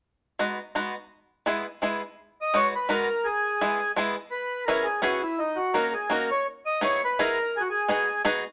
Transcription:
0.39 G#3 B3 D#4 F#4
0.75 G#3 B3 D#4 F#4
1.46 G#3 B3 E4 G#4
1.82 G#3 B3 E4 G#4
2.41 D#5
2.54 G#3 B3 D#4 F#4 C#5
2.75 B4
2.89 G#3 B3 D#4 F#4 A#4
3.24 G#4
3.61 G#3 B3 E4 G#4
3.96 G#3 B3 E4 G#4
4.31 B4
4.66 B3 C#4 E4 G#4 A#4
4.84 G#4
5.02 B3 C#4 E4 F#4 G#4
5.22 E4
5.39 D#4
5.56 F#4
5.74 A#3 C#4 D#4 F#4 A#4
5.93 G#4
6.10 A#3 C#4 D#4 F#4 A#4
6.31 C#5
6.66 D#5
6.81 B3 D#4 E4 G#4 C#5
7.05 B4
7.19 B3 D#4 E4 G#4 A#4
7.57 G#4
7.61 F#4
7.70 G#4
7.88 B3 D#4 F#4 G#4
8.25 B3 D#4 F#4 G#4

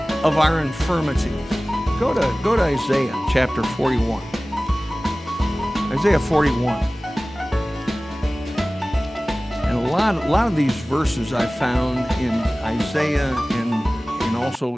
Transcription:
0.08 C#2 E3 A3 C#4 E4 C#5, snare, ride
0.27 E4 C5, snare, ride
0.32 A3 C#4 C#5
0.43 A1 A2 E3 A3 C#4 E4, kick, ride
0.66 A3 C#4 E4, ride
0.79 D#2 E3 A3 C#4 E4, kick, snare, ride
1.02 A3 C#4 E4, snare, ride
1.14 E1 E2 B2 E3 G#3 B3 E4, kick, ride
1.36 E3 G#3 B3 E4, ride
1.49 G#1 E3 G#3 B3 E4, snare, ride
1.68 E4 A#5
1.72 E3 G#3 B3 B5, snare, ride
1.86 E1 E2 B2 E3 G#3 B3 E4 C#6, kick, ride
2.08 E3 G#3 B3 E4 B5, ride
2.21 B1 E3 G#3 B3 E4 B5, snare, ride
2.43 E3 G#3 B3 E4 C#6, ride
2.56 D2 D3 A3 D4 F#4 B5, kick, snare, ride
2.74 A#5
2.78 A3 D4 F#4 B5, snare, ride
2.92 F#2 D3 A3 D4 F#4 C#6, snare, ride
3.13 A3 D4 F#4 B5, ride
3.23 D3 A#5
3.27 D2 A3 D4 F#4 B5, kick, ride
3.49 D4 F#4 C#6, ride
3.53 A3
3.63 B1 D3 A3 D4 F#4 B5, snare, ride
3.85 A3 D4 F#4 A5, snare, ride
3.98 A1 A2 E3 A3 C#4 E4, kick, ride
4.19 A3 C#4 E4, ride
4.33 C#2 E3 A3 C#4 E4, snare, ride
4.52 E4 A#5, ride
4.57 A3 C#4 B5
4.68 A1 A2 E3 A3 C#4 E4 C#6, kick, ride
4.90 A3 C#4 E4 B5, ride
5.03 E2 E3 A3 C#4 E4 B5, snare, ride
5.25 A3 C#4 E4 C#6, snare, ride
5.39 E1 E2 B2 E3 G#3 B3 E4 B5, kick, snare, ride
5.59 B3 E4 A#5, ride
5.63 E3 G#3 B5
5.75 G#1 E3 G#3 B3 E4 C#6, snare, ride
5.96 E3 G#3 B3 E4 B5, ride
6.07 E2 B2 E3 A#5, kick, ride
6.11 E1 G#3 B3 E4 B5
6.32 E3 G#3 B3 E4 C#6, ride
6.46 B1 E3 G#3 B3 E4 B5, kick, snare, ride
6.67 E3 G#3 B3 E4 E5 G#5, ride
6.81 A1 A2 E3 A3 C#4 E4, kick, snare, ride
7.03 C#4 E4 F#5, ride
7.07 A3
7.17 C#2 E3 A3 C#4 E4 A5, snare, ride
7.36 E4 F5, ride
7.40 A3 C#4 F#5
7.52 A1 A2 E3 A3 C#4 E4 A4 C#5, kick, ride
7.74 A3 C#4 E4, ride
7.87 C#2 E3 A3 C#4 E4, snare, ride
8.09 A3 C#4 E4, snare, ride
8.22 D2 D3 A3 D4 F#4, kick, snare, ride
8.44 A3 D4 F#4, snare, ride
8.55 F#2 D3 A3 D#5 E5, snare, ride
8.60 D4 F#4
8.79 A3 D4 F#4 A5, ride
8.92 D2 D3 A3 D4 F#4 E5, kick, ride
9.14 A3 D4 F#4 E5, ride
9.27 G#1 D3 A3 D4 F#4 A5, snare, ride
9.50 A3 D4 F#4 E5, snare, ride
9.59 D#5
9.63 A1 A2 E3 A3 C#4 E4 E5, kick, ride
9.84 A3 C#4 E4 A5, snare, ride
9.97 C#2 E3 A3 C#4 E4 E5, snare, ride
10.17 C#4 E4 D#5 E5, ride
10.22 A3
10.33 A1 A2 E3 A3 C#4 E4, kick, ride
10.55 A3 C#4 E4, ride
10.67 E2 E3 A3 C#4 E4, snare, ride
10.90 A3 C#4 E4, ride
11.04 A1 A2 E3 A3 C#4 E4, kick, ride
11.26 A3 C#4 E4, ride
11.35 E3 D#5
11.39 C#2 A3 C#4 E4 E5, snare, ride
11.60 A3 C#4 E4 A5, ride
11.73 A1 A2 E3 A3 C#4 E4 E5, kick, ride
11.96 A3 C#4 E4 E5, ride
12.09 E2 E3 A3 C#4 E4 A5, kick, snare, ride
12.29 C#4 E4 E5, snare, ride
12.35 A3 D#5
12.43 D2 D3 A3 D4 E5, kick, snare, ride
12.47 F#4
12.65 D4 F#4 A5, ride
12.70 A3
12.79 F#2 D3 A3 D4 F#4 E5, snare, ride
12.95 C#5
13.00 D4 F#4 D5, snare, ride
13.04 A3
13.15 D2 D3 A3 D4 F#4, kick, ride
13.32 C#6
13.36 A3 D4 F#4 D6, ride
13.49 A2 D3 A3 D4 F#4 C#6, snare, ride
13.71 A3 D4 F#4 A5, ride
13.84 D2 D3 A3 D4 F#4 B5, kick, ride
14.06 A3 D4 F#4 C#6, ride
14.20 F#2 D3 A3 D4 F#4 B5, snare, ride
14.41 A3 D4 F#4 F#5, ride

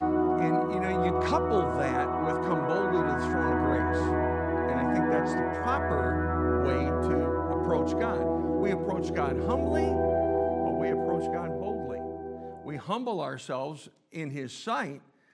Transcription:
Already playing: E2 E3 D#4 F#4 B4 F#5
8.32 E2 E3 E4
8.46 G4
8.61 B4
8.76 G5

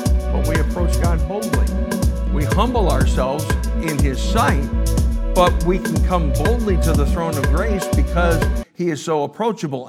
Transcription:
Already playing: B3 F#4 C#5 D5
0.05 B1, kick, closed hi-hat, shaker
0.20 shaker
0.30 low conga
0.44 F#1, mid tom, shaker
0.55 kick, cross-stick, closed hi-hat, high conga, shaker
0.69 high conga, shaker
0.80 B1
0.93 closed hi-hat, mid tom, shaker
1.03 kick, closed hi-hat, high conga, shaker
1.18 B1, shaker
1.42 closed hi-hat, high conga, shaker
1.53 B1, kick, cross-stick, closed hi-hat, shaker
1.67 closed hi-hat, low conga, shaker
1.78 high conga
1.91 cross-stick, closed hi-hat, high conga, low conga, shaker
2.02 A1 A3 E4 B4, kick, closed hi-hat, shaker
2.16 shaker
2.27 low conga
2.41 A2, mid tom, shaker
2.50 kick, cross-stick, closed hi-hat, high conga, shaker
2.65 high conga, shaker
2.76 A1
2.90 closed hi-hat, mid tom, shaker
3.01 kick, closed hi-hat, high conga, shaker
3.14 A1, low conga, shaker
3.39 closed hi-hat, mid tom, shaker
3.50 A1, kick, cross-stick, closed hi-hat, shaker
3.63 closed hi-hat, high conga, shaker
3.88 cross-stick, closed hi-hat, shaker
3.99 A1, kick, closed hi-hat, shaker
4.13 shaker
4.24 low conga
4.37 A2, mid tom, shaker
4.48 kick, cross-stick, closed hi-hat, high conga, shaker
4.62 high conga, shaker
4.73 A1
4.86 closed hi-hat, mid tom, shaker
4.97 kick, closed hi-hat, high conga, shaker
5.11 E1, shaker
5.36 closed hi-hat, high conga, shaker
5.47 E1, kick, cross-stick, closed hi-hat, shaker
5.60 closed hi-hat, low conga, shaker
5.71 high conga
5.85 cross-stick, closed hi-hat, high conga, low conga, shaker
5.96 B1 B3 F#4 C#5 D5, kick, closed hi-hat, shaker
6.10 shaker
6.21 low conga
6.34 F#1, mid tom, shaker
6.45 kick, cross-stick, closed hi-hat, high conga, shaker
6.59 high conga, shaker
6.70 B1
6.83 closed hi-hat, mid tom, shaker
6.94 kick, closed hi-hat, high conga, shaker
7.08 B1, low conga, shaker
7.33 closed hi-hat, mid tom, shaker
7.44 B1, kick, cross-stick, closed hi-hat, shaker
7.57 closed hi-hat, high conga, shaker
7.82 cross-stick, closed hi-hat, shaker
7.93 B1, kick, closed hi-hat, shaker
8.07 shaker
8.17 low conga
8.31 F#1, mid tom, shaker
8.42 kick, cross-stick, closed hi-hat, high conga, shaker
8.56 high conga, shaker

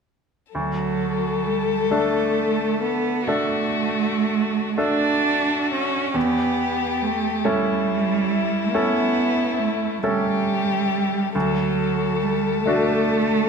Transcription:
0.53 D2 F#3 A4
1.46 G3
1.90 A3 D4 A4
2.81 B3
3.27 A3 D4 F#4 A4
4.78 A3 D4 F#4 A4
5.72 C#4
6.14 E2 B3 G4
7.02 A3
7.44 G3 A3 C#4 E4 A4
8.73 A3 B3 C#4 A4
9.59 A3
10.03 G3 A3 C#4 G4 A4
11.35 D2 F#3 A4
12.23 G3
12.64 A3 D4 F#4

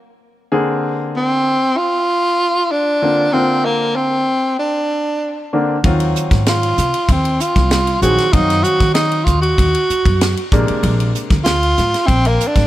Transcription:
0.52 D3 A#3 C4 G#4
1.16 C4
1.78 F4
2.71 D4
3.02 D3 A#3 C4 F4
3.33 D3 A#3 C4 F4
3.65 A#3
3.96 C4
4.59 D4
5.53 D3 A#3 C4 D4
5.84 D#2 D#3 F#3 C4 F4, kick, ride
6.00 ride
6.16 hi-hat pedal
6.31 G#2, kick, snare, ride
6.46 F4, snare, ride
6.63 ride
6.78 C3, snare, hi-hat pedal
6.94 ride
7.09 D#2 C4, kick, ride
7.25 ride
7.40 F4, hi-hat pedal
7.56 C2, kick, snare, ride
7.71 snare, ride
7.87 ride
8.02 A#1 D#3 F#3 C4 F#4 G#4, hi-hat pedal
8.18 snare, ride
8.33 F#2 D#3 F#3 C4 D#4 F5, kick, ride
8.50 snare, ride
8.63 F#4, hi-hat pedal
8.80 D#3, kick, snare, ride
8.94 D#4, snare, ride
9.11 ride
9.25 D#2 F4, kick, hi-hat pedal
9.42 F#4, ride
9.58 D#2, kick, ride
9.74 ride
9.90 muted upright bass stroke, hi-hat pedal
10.05 F#2, kick, ride
10.21 snare, ride
10.37 ride
10.52 A#1 C3 G#3 A#3 D4, kick, hi-hat pedal
10.68 muted upright bass stroke, ride
10.83 A#1, ride
11.00 ride
11.15 hi-hat pedal
11.30 D2, kick, snare, ride
11.44 F4, snare, ride
11.63 ride
11.77 G#2, snare, hi-hat pedal
11.94 snare, ride
12.07 A#1 C4, kick, ride
12.25 A#3, ride
12.40 hi-hat pedal
12.47 D4
12.56 G#1, kick, snare, ride

